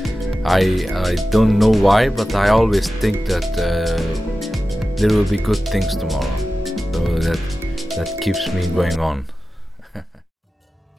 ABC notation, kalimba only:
X:1
M:4/4
L:1/16
Q:"Swing 16ths" 1/4=107
K:Edor
V:1 name="Kalimba"
E B E2 E2 E2 e e z3 G2 D | E B E2 E2 E2 e e z3 G2 D | E B E2 E2 E2 e e z3 F2 C | E B E2 E2 E2 e e E e A C z B |]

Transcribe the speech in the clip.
I I don't know why, but I always think that uh, there will be good things tomorrow. So that that keeps me going on.